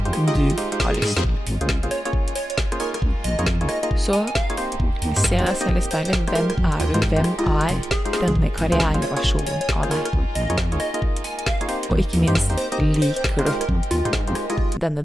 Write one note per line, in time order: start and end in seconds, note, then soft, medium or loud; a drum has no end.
0.00 1.22 G#3 medium
0.00 1.22 D#4 medium
0.00 1.22 G4 medium
0.00 6.35 D#5 medium
0.00 1.24 G5 medium
0.05 0.11 F2 medium
0.05 0.24 G#3 medium
0.05 0.24 D#4 medium
0.05 0.24 F4 medium
0.05 0.24 G4 medium
0.05 0.24 C5 medium
0.05 closed hi-hat soft
0.13 cross-stick medium
0.13 open hi-hat loud
0.27 0.56 G#3 medium
0.27 0.56 D#4 medium
0.27 0.56 F4 medium
0.27 0.78 F4 loud
0.27 0.56 G4 medium
0.27 0.56 D#5 loud
0.27 closed hi-hat medium
0.35 kick loud
0.35 reverse cymbal medium
0.50 closed hi-hat medium
0.58 0.70 G#3 loud
0.58 0.70 D#4 medium
0.58 0.70 F4 medium
0.58 0.70 G4 medium
0.58 0.70 C5 loud
0.58 open hi-hat loud
0.72 0.87 G#3 loud
0.72 0.87 D#4 medium
0.72 0.87 F4 medium
0.72 0.87 G4 medium
0.72 0.87 C5 loud
0.72 closed hi-hat medium
0.80 1.01 G#4 loud
0.80 kick loud
0.80 snare loud
0.94 closed hi-hat medium
1.02 1.13 G#2 medium
1.02 1.11 G#4 medium
1.02 snare medium
1.02 open hi-hat loud
1.16 1.23 F2 medium
1.16 1.23 G#3 loud
1.16 1.23 D#4 medium
1.16 1.23 F4 medium
1.16 1.23 G4 medium
1.16 1.22 G#4 medium
1.16 1.23 C5 loud
1.16 snare loud
1.16 closed hi-hat medium
1.24 1.36 A#1 loud
1.24 4.54 G#3 medium
1.24 2.78 C#4 medium
1.24 4.54 F4 medium
1.24 kick loud
1.46 1.58 G#1 medium
1.46 open hi-hat loud
1.61 1.84 C#2 medium
1.61 1.68 A#3 medium
1.61 1.68 C#4 medium
1.61 1.68 F4 medium
1.61 1.68 G#4 medium
1.61 1.68 C5 loud
1.61 2.80 G#5 medium
1.61 closed hi-hat medium
1.69 kick loud
1.69 snare loud
1.83 1.89 A#1 medium
1.83 2.02 A#3 medium
1.83 2.02 C#4 medium
1.83 2.02 F4 medium
1.83 2.02 G#4 medium
1.83 2.02 C5 medium
1.83 closed hi-hat soft
1.91 2.00 C#5 medium
1.91 open hi-hat loud
2.05 2.34 A#3 loud
2.05 2.34 C#4 medium
2.05 2.34 F4 medium
2.05 2.34 G#4 medium
2.05 2.34 C#5 loud
2.05 2.10 C#5 medium
2.05 closed hi-hat medium
2.13 kick loud
2.28 closed hi-hat medium
2.35 2.45 C#5 medium
2.35 open hi-hat loud
2.50 2.55 C#5 medium
2.50 closed hi-hat medium
2.58 kick loud
2.58 snare loud
2.72 2.79 A#3 medium
2.72 2.79 C#4 medium
2.72 2.79 F4 medium
2.72 2.79 G#4 medium
2.72 2.79 C5 loud
2.72 cross-stick medium
2.72 closed hi-hat medium
2.80 2.98 A#3 medium
2.80 6.32 A#3 medium
2.80 6.32 D#4 medium
2.80 2.98 D#4 medium
2.80 2.98 F4 medium
2.80 2.98 G#4 medium
2.80 14.77 A#4 medium
2.80 2.89 A#4 medium
2.80 2.98 C#5 loud
2.80 open hi-hat loud
2.94 2.99 A#4 medium
2.94 cross-stick medium
2.94 closed hi-hat medium
3.02 3.13 C#2 loud
3.02 kick loud
3.24 3.36 A#1 loud
3.24 3.44 D#5 medium
3.24 open hi-hat loud
3.39 3.63 F2 medium
3.39 3.46 A#3 medium
3.39 3.46 D#4 medium
3.39 3.46 F4 medium
3.39 3.46 G#4 medium
3.39 3.46 C#5 loud
3.39 8.35 G5 medium
3.39 cross-stick soft
3.39 closed hi-hat medium
3.46 kick loud
3.46 snare loud
3.61 3.67 C#2 loud
3.61 3.80 A#3 medium
3.61 3.80 D#4 medium
3.61 3.80 F4 medium
3.61 3.80 G#4 medium
3.61 3.80 C#5 medium
3.61 closed hi-hat soft
3.69 3.78 D#5 medium
3.69 cross-stick medium
3.69 open hi-hat medium
3.83 4.11 A#3 medium
3.83 4.11 D#4 medium
3.83 4.11 F4 medium
3.83 4.11 G#4 medium
3.83 3.88 D#5 medium
3.83 4.11 D#5 loud
3.83 closed hi-hat medium
3.91 kick loud
4.05 closed hi-hat soft
4.13 4.22 G#5 medium
4.13 open hi-hat loud
4.27 4.33 G#5 medium
4.27 closed hi-hat medium
4.35 4.63 F5 loud
4.35 kick loud
4.35 snare loud
4.50 4.56 A#3 medium
4.50 4.56 D#4 medium
4.50 4.56 F4 medium
4.50 4.56 G#4 medium
4.50 4.56 C#5 loud
4.50 closed hi-hat soft
4.57 4.76 A#3 medium
4.57 4.76 C4 medium
4.57 4.76 D#4 medium
4.57 4.76 G4 medium
4.57 8.32 G4 medium
4.57 4.76 C5 loud
4.57 open hi-hat medium
4.72 closed hi-hat medium
4.80 4.91 D#2 loud
4.80 kick loud
5.02 5.13 D#2 loud
5.02 open hi-hat loud
5.16 5.40 G2 medium
5.16 5.24 A#3 medium
5.16 5.24 C4 medium
5.16 5.24 D#4 medium
5.16 5.24 G4 medium
5.16 5.24 C5 loud
5.16 closed hi-hat medium
5.24 kick loud
5.24 snare loud
5.39 5.45 D#2 medium
5.39 5.57 A#3 medium
5.39 5.57 C4 medium
5.39 5.57 D#4 medium
5.39 5.57 G4 medium
5.39 5.57 C5 medium
5.39 closed hi-hat soft
5.46 5.56 C5 medium
5.46 open hi-hat medium
5.61 5.89 A#3 loud
5.61 5.89 C4 medium
5.61 5.89 D#4 medium
5.61 5.89 G4 medium
5.61 5.66 C5 medium
5.61 5.89 D#5 loud
5.61 closed hi-hat medium
5.69 kick loud
5.83 closed hi-hat medium
5.91 6.00 C5 medium
5.91 open hi-hat loud
6.05 6.10 C5 medium
6.05 closed hi-hat medium
6.13 kick loud
6.13 snare loud
6.28 6.34 A#3 medium
6.28 6.34 C4 medium
6.28 6.34 D#4 medium
6.28 6.34 G4 medium
6.28 6.34 C5 loud
6.28 cross-stick medium
6.28 closed hi-hat soft
6.35 6.53 G#3 medium
6.35 11.65 G#3 medium
6.35 6.53 D#4 medium
6.35 8.33 D#4 medium
6.35 6.53 F4 medium
6.35 6.53 G4 medium
6.35 6.45 A#4 medium
6.35 6.53 C5 loud
6.35 open hi-hat medium
6.40 14.77 D#5 medium
6.50 6.55 A#4 medium
6.50 cross-stick medium
6.50 closed hi-hat medium
6.58 6.69 F2 loud
6.58 kick loud
6.72 closed hi-hat soft
6.80 6.91 D#2 medium
6.80 7.00 F4 medium
6.80 open hi-hat loud
6.94 7.18 G#2 medium
6.94 7.01 G#3 medium
6.94 7.01 D#4 medium
6.94 7.01 F4 medium
6.94 7.01 G4 medium
6.94 7.01 C5 loud
6.94 cross-stick soft
6.94 closed hi-hat medium
7.02 kick loud
7.02 snare loud
7.16 7.23 F2 loud
7.16 7.35 G#3 medium
7.16 7.35 D#4 medium
7.16 7.35 F4 medium
7.16 7.35 G4 medium
7.16 7.35 C5 medium
7.16 closed hi-hat soft
7.24 cross-stick medium
7.24 open hi-hat medium
7.38 7.67 G#3 loud
7.38 7.67 D#4 medium
7.38 7.67 F4 medium
7.38 7.89 F4 loud
7.38 7.67 G4 medium
7.38 7.67 D#5 loud
7.38 closed hi-hat medium
7.47 kick loud
7.61 closed hi-hat medium
7.69 7.80 F1 loud
7.69 open hi-hat loud
7.83 closed hi-hat medium
7.91 8.12 G#4 medium
7.91 kick loud
7.91 snare loud
8.05 8.12 G#3 medium
8.05 8.12 D#4 medium
8.05 8.12 F4 medium
8.05 8.12 G4 medium
8.05 8.12 C5 loud
8.05 closed hi-hat soft
8.13 8.31 G#3 medium
8.13 8.31 D#4 medium
8.13 8.31 F4 medium
8.13 8.31 G4 medium
8.13 8.22 G#4 medium
8.13 8.31 C5 loud
8.13 snare medium
8.13 open hi-hat medium
8.28 8.34 C2 loud
8.28 8.33 G#4 medium
8.28 closed hi-hat medium
8.35 8.47 A#1 loud
8.35 9.90 C#4 medium
8.35 11.65 F4 medium
8.35 kick loud
8.58 8.69 G#1 loud
8.58 open hi-hat loud
8.72 8.96 C#2 medium
8.72 8.79 A#3 medium
8.72 8.79 C#4 medium
8.72 8.79 F4 medium
8.72 8.79 G#4 medium
8.72 8.79 C5 loud
8.72 11.69 G#5 loud
8.72 closed hi-hat medium
8.80 kick loud
8.80 snare loud
8.94 9.00 A#1 loud
8.94 9.13 A#3 medium
8.94 9.13 C#4 medium
8.94 9.13 F4 medium
8.94 9.13 G#4 medium
8.94 9.13 C5 medium
8.94 closed hi-hat soft
9.02 9.11 C#5 medium
9.02 open hi-hat medium
9.17 9.45 A#3 medium
9.17 9.45 C#4 medium
9.17 9.45 F4 medium
9.17 9.45 G#4 medium
9.17 9.22 C#5 medium
9.17 9.45 C#5 loud
9.17 closed hi-hat medium
9.24 kick loud
9.39 closed hi-hat medium
9.47 9.56 C#5 medium
9.47 open hi-hat loud
9.61 9.66 C#5 medium
9.61 closed hi-hat medium
9.69 kick loud
9.69 snare loud
9.83 9.90 A#3 medium
9.83 9.90 C#4 medium
9.83 9.90 F4 medium
9.83 9.90 G#4 medium
9.83 9.90 C5 loud
9.83 cross-stick medium
9.83 closed hi-hat medium
9.91 10.09 A#3 medium
9.91 13.43 A#3 medium
9.91 10.09 D#4 medium
9.91 14.77 D#4 medium
9.91 10.09 F4 medium
9.91 10.09 G#4 medium
9.91 10.00 A#4 medium
9.91 10.09 C#5 loud
9.91 open hi-hat medium
10.05 10.10 A#4 medium
10.05 cross-stick medium
10.05 closed hi-hat medium
10.13 10.24 C#2 loud
10.13 kick loud
10.35 10.47 A#1 medium
10.35 10.55 D#5 medium
10.35 open hi-hat loud
10.50 10.74 F2 medium
10.50 10.57 A#3 medium
10.50 10.57 D#4 medium
10.50 10.57 F4 medium
10.50 10.57 G#4 medium
10.50 10.57 C#5 loud
10.50 cross-stick soft
10.50 closed hi-hat medium
10.58 kick loud
10.58 snare loud
10.72 10.78 C#2 loud
10.72 10.91 A#3 medium
10.72 10.91 D#4 medium
10.72 10.91 F4 medium
10.72 10.91 G#4 medium
10.72 10.91 C#5 medium
10.72 closed hi-hat soft
10.80 10.89 D#5 medium
10.80 cross-stick medium
10.80 open hi-hat medium
10.94 11.22 A#3 medium
10.94 11.22 D#4 medium
10.94 11.22 F4 medium
10.94 11.22 G#4 medium
10.94 11.22 D#5 loud
10.94 10.99 D#5 medium
10.94 closed hi-hat medium
11.02 kick loud
11.16 closed hi-hat medium
11.24 11.34 G#5 medium
11.24 open hi-hat loud
11.38 11.44 G#5 medium
11.38 closed hi-hat medium
11.46 11.74 F5 medium
11.46 kick loud
11.46 snare loud
11.61 11.67 A#3 loud
11.61 11.67 D#4 medium
11.61 11.68 F4 medium
11.61 11.68 G#4 medium
11.61 11.68 C#5 loud
11.61 closed hi-hat medium
11.68 11.87 A#3 medium
11.68 11.87 C4 medium
11.68 14.77 C4 medium
11.68 11.87 D#4 medium
11.68 11.87 G4 medium
11.68 14.77 G4 medium
11.68 11.87 C5 loud
11.68 open hi-hat medium
11.83 closed hi-hat medium
11.91 12.02 D#2 loud
11.91 kick loud
12.13 12.24 D#2 medium
12.13 open hi-hat loud
12.28 12.51 G2 medium
12.28 12.35 A#3 medium
12.28 12.35 C4 medium
12.28 12.35 D#4 medium
12.28 12.35 G4 medium
12.28 12.35 C5 loud
12.28 14.77 G5 medium
12.28 closed hi-hat medium
12.35 kick loud
12.35 snare loud
12.50 12.56 D#2 loud
12.50 12.69 A#3 medium
12.50 12.69 C4 medium
12.50 12.69 D#4 medium
12.50 12.69 G4 medium
12.50 12.69 C5 medium
12.50 closed hi-hat soft
12.57 12.67 C5 medium
12.57 open hi-hat medium
12.72 13.00 A#3 medium
12.72 13.00 C4 medium
12.72 13.00 D#4 medium
12.72 13.00 G4 medium
12.72 12.77 C5 medium
12.72 13.00 D#5 loud
12.72 closed hi-hat medium
12.80 kick loud
12.94 closed hi-hat medium
13.02 13.11 C5 medium
13.02 open hi-hat loud
13.16 13.21 C5 medium
13.16 closed hi-hat medium
13.24 kick loud
13.24 snare loud
13.39 13.45 A#3 medium
13.39 13.45 C4 medium
13.39 13.45 D#4 medium
13.39 13.45 G4 medium
13.39 13.45 C5 loud
13.39 cross-stick medium
13.39 closed hi-hat medium
13.46 13.65 G#3 medium
13.46 14.77 G#3 medium
13.46 13.65 D#4 medium
13.46 13.65 F4 medium
13.46 13.65 G4 medium
13.46 13.56 A#4 medium
13.46 13.65 C5 loud
13.46 open hi-hat loud
13.61 13.66 A#4 medium
13.61 cross-stick medium
13.61 closed hi-hat medium
13.69 13.80 F2 loud
13.69 kick loud
13.83 closed hi-hat soft
13.91 14.02 D#2 loud
13.91 14.11 F4 medium
13.91 open hi-hat loud
14.05 14.29 G#2 medium
14.05 14.12 G#3 medium
14.05 14.12 D#4 medium
14.05 14.12 F4 medium
14.05 14.12 G4 medium
14.05 14.12 C5 loud
14.05 cross-stick soft
14.05 closed hi-hat medium
14.13 kick loud
14.13 snare loud
14.27 14.34 F2 medium
14.27 14.46 G#3 medium
14.27 14.46 D#4 medium
14.27 14.46 F4 medium
14.27 14.46 G4 medium
14.27 14.46 C5 medium
14.27 closed hi-hat soft
14.35 cross-stick medium
14.35 open hi-hat loud
14.50 14.77 G#3 medium
14.50 14.77 D#4 medium
14.50 14.77 F4 medium
14.50 14.77 F4 loud
14.50 14.77 G4 medium
14.50 14.77 D#5 loud
14.50 closed hi-hat medium
14.58 kick loud
14.72 closed hi-hat medium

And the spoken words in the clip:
du har lyst til. Så se deg selv i speilet. Hvem er du? Hvem er denne karriereversjonen av deg? Og ikke minst, liker du denne